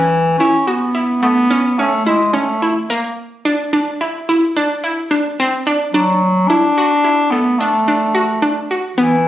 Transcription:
Already playing: bass clarinet E3, synth arpeggio sound C#4
0.39 bass clarinet C#4, synth arpeggio sound E4
0.67 bass clarinet B3, synth arpeggio sound F#4
0.95 synth arpeggio sound E4
1.22 synth arpeggio sound A3, bass clarinet B3
1.50 synth arpeggio sound C#4
1.78 bass clarinet A3, synth arpeggio sound C#4
2.06 bass clarinet G#3, synth arpeggio sound E4
2.33 bass clarinet A3, synth arpeggio sound C#4
2.62 synth arpeggio sound E4
2.90 synth arpeggio sound A#3
3.45 synth arpeggio sound D4
3.73 synth arpeggio sound D4
4.01 synth arpeggio sound E4
4.29 synth arpeggio sound E4
4.57 synth arpeggio sound D4
4.84 synth arpeggio sound E4
5.11 synth arpeggio sound D4
5.40 synth arpeggio sound C4
5.67 synth arpeggio sound D4
5.93 bass clarinet F#3, synth arpeggio sound D4
6.48 bass clarinet D4, synth arpeggio sound E4
6.78 synth arpeggio sound F#4
7.04 synth arpeggio sound E4
7.31 synth arpeggio sound A3, bass clarinet B3
7.59 bass clarinet A3, synth arpeggio sound D4
7.88 synth arpeggio sound D4
8.15 synth arpeggio sound F#4
8.42 synth arpeggio sound D4
8.71 synth arpeggio sound F#4
8.97 bass clarinet E3, synth arpeggio sound B3

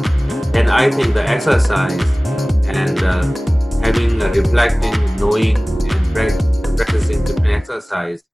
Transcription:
Already playing: tine electric piano G#3 C#4 D#4 F4 C5
0.05 analog synth bass C#2, kick, clap, closed hi-hat, tambourine
0.18 closed hi-hat, tambourine
0.29 analog synth bass C#3, tine electric piano G#3 C#4 D#4 F4 C5, clap, open hi-hat
0.43 analog synth bass C#3, kick, closed hi-hat, tambourine
0.54 analog synth bass C#2, kick, closed hi-hat, tambourine
0.67 cross-stick, closed hi-hat, tambourine
0.78 analog synth bass C#3, open hi-hat
0.91 tine electric piano G#3 C#4 D#4 F4 A#4, closed hi-hat, tambourine
1.02 analog synth bass C#2, kick, clap, closed hi-hat, tambourine
1.16 closed hi-hat, tambourine
1.27 analog synth bass C#3, open hi-hat
1.40 closed hi-hat, tambourine
1.51 analog synth bass C#2, tine electric piano G#3 C#4 D#4 F4 C5, kick, closed hi-hat, tambourine
1.65 cross-stick, tambourine
1.76 analog synth bass C#3, open hi-hat
1.89 analog synth bass C#3, closed hi-hat, tambourine
2.00 analog synth bass C#2, kick, clap, closed hi-hat, tambourine
2.14 closed hi-hat, tambourine
2.24 analog synth bass C#3, tine electric piano G#3 C#4 D#4 F4 C5, open hi-hat
2.38 analog synth bass C#3, closed hi-hat, tambourine
2.49 analog synth bass C#2, kick, closed hi-hat, tambourine
2.62 analog synth bass C#3, closed hi-hat, tambourine
2.73 analog synth bass C#3, open hi-hat
2.86 tine electric piano G#3 C#4 D#4 F4 A#4, closed hi-hat, tambourine
2.98 analog synth bass C#2, kick, clap, closed hi-hat, tambourine
3.11 kick, clap, closed hi-hat, tambourine
3.22 analog synth bass C#3, open hi-hat
3.35 cross-stick, closed hi-hat, tambourine
3.46 analog synth bass D#2, tine electric piano F#3 C#4 D#4 F4 A#4, kick, closed hi-hat, tambourine
3.61 tambourine
3.71 analog synth bass D#1, open hi-hat
3.84 analog synth bass D#1, closed hi-hat, tambourine
3.95 analog synth bass D#2, kick, clap, closed hi-hat, tambourine
4.09 closed hi-hat, tambourine
4.19 analog synth bass D#1, tine electric piano F#3 C#4 D#4 F4 A#4, clap, open hi-hat
4.33 analog synth bass D#1, kick, closed hi-hat, tambourine
4.44 analog synth bass D#2, kick, closed hi-hat, tambourine
4.58 cross-stick, closed hi-hat, tambourine
4.69 analog synth bass D#1, open hi-hat
4.81 tine electric piano F#3 C#4 D#4 F4 G#4, closed hi-hat, tambourine
4.93 analog synth bass D#2, kick, clap, closed hi-hat, tambourine
5.07 closed hi-hat, tambourine
5.17 analog synth bass D#1, open hi-hat
5.31 closed hi-hat, tambourine
5.42 analog synth bass D#2, tine electric piano F#3 C#4 D#4 F4 A#4, kick, closed hi-hat, tambourine
5.55 cross-stick, closed hi-hat, tambourine
5.66 analog synth bass D#1, open hi-hat
5.79 analog synth bass D#1, closed hi-hat, tambourine
5.91 analog synth bass D#2, kick, clap, closed hi-hat, tambourine
6.04 closed hi-hat, tambourine
6.15 analog synth bass D#1, tine electric piano F#3 C#4 D#4 F4 A#4, open hi-hat
6.28 analog synth bass D#1, closed hi-hat, tambourine
6.40 analog synth bass D#2, kick, closed hi-hat, tambourine
6.52 analog synth bass D#1, closed hi-hat, tambourine
6.64 analog synth bass D#1, cross-stick, open hi-hat
6.77 closed hi-hat, tambourine
6.88 analog synth bass D#2, tine electric piano F#3 C#4 D#4 F4 C5, kick, clap, closed hi-hat, tambourine
7.01 kick, clap, closed hi-hat, tambourine
7.13 analog synth bass D#1, open hi-hat
7.26 cross-stick, closed hi-hat, tambourine
7.36 analog synth bass D#2, tine electric piano F#3 C#4 D#4 F4 A#4, kick

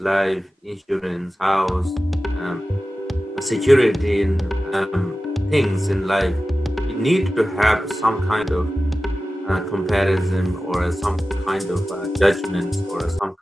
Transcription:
1.68 sub bass E2, kick
1.85 steel tongue drum D4
1.97 sub bass E2, kick
2.13 steel tongue drum E4, kick
2.25 sub bass B1, cross-stick
2.41 steel tongue drum G4
2.70 sub bass G2, steel tongue drum B4
2.98 steel tongue drum G4
3.10 sub bass E2, kick
3.27 steel tongue drum E4
3.38 cross-stick
3.55 steel tongue drum D4
3.66 sub bass G2
3.83 steel tongue drum E4
3.95 sub bass E2, kick
4.11 steel tongue drum G4
4.23 sub bass E2
4.39 steel tongue drum B4, kick
4.51 sub bass B1, cross-stick
4.68 steel tongue drum G4
4.96 sub bass G2, steel tongue drum E4
5.24 steel tongue drum D4, cross-stick
5.36 sub bass G2, kick
5.53 steel tongue drum E4
5.64 cross-stick
5.81 steel tongue drum G4
5.93 kick
6.09 steel tongue drum B4
6.21 sub bass D2, kick
6.37 steel tongue drum F#4
6.49 sub bass D2, kick
6.66 steel tongue drum D4, kick
6.78 sub bass A1, cross-stick
6.94 steel tongue drum C#4
7.22 sub bass F#2, steel tongue drum D4
7.51 steel tongue drum F#4
7.63 sub bass D2, kick
7.79 steel tongue drum A4
7.91 cross-stick
8.07 steel tongue drum F#4
8.19 sub bass F#2
8.36 steel tongue drum D4
8.47 sub bass D2, kick
8.64 steel tongue drum C#4
8.76 sub bass D2
8.92 steel tongue drum D4, kick
9.04 sub bass A1, cross-stick
9.20 steel tongue drum F#4
9.49 sub bass F#2, steel tongue drum A4
9.77 steel tongue drum F#4, cross-stick
9.89 sub bass F#2, steel tongue drum C#4, kick
10.06 steel tongue drum A4
10.17 cross-stick
10.34 steel tongue drum C#4
10.46 kick
10.62 steel tongue drum D4
10.74 sub bass E2, kick, cabasa
10.91 steel tongue drum G4, cabasa
11.02 sub bass E2, kick, cabasa
11.19 steel tongue drum B4, kick, cabasa
11.30 sub bass B1, cross-stick, cabasa
11.47 steel tongue drum G4, cabasa
11.60 cabasa
11.75 sub bass G2, steel tongue drum E4, cabasa
11.88 cabasa
12.04 steel tongue drum D4, cabasa
12.15 sub bass E2, kick, cabasa
12.32 steel tongue drum E4, cabasa
12.44 cross-stick, cabasa
12.60 steel tongue drum G4, cabasa
12.72 sub bass G2, cabasa
12.88 steel tongue drum B4, cabasa
13.00 sub bass E2, kick, cabasa

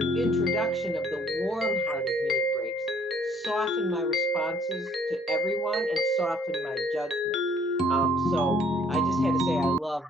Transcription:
Already playing: felt piano F2 F3 G#3
0.00 felt piano C3, vibraphone F4
0.24 felt piano F3
0.47 vibraphone C5
1.05 vibraphone G#4
1.28 vibraphone A#4
1.61 vibraphone C5
2.07 vibraphone A#4
2.30 vibraphone C5
2.88 vibraphone G#4
3.11 vibraphone A#4
3.45 vibraphone G#4
3.67 vibraphone F4
4.13 vibraphone C5
4.71 vibraphone G#4
4.94 vibraphone A#4
5.28 vibraphone C5
5.73 vibraphone A#4
5.96 vibraphone C5
6.54 vibraphone G#4
6.77 vibraphone A#4
7.11 vibraphone G#4
7.34 vibraphone F4
7.79 felt piano F2, vibraphone C6
8.02 felt piano C3
8.25 felt piano F3
8.37 vibraphone G#5
8.48 felt piano G#3
8.60 vibraphone A#5
8.93 felt piano F2, vibraphone C6
9.18 felt piano C3
9.40 felt piano F3, vibraphone A#5
9.63 felt piano F2, vibraphone C6

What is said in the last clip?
introduction of the warm-hearted mini breaks softened my responses to everyone and softened my judgment. Um, so I just had to say I love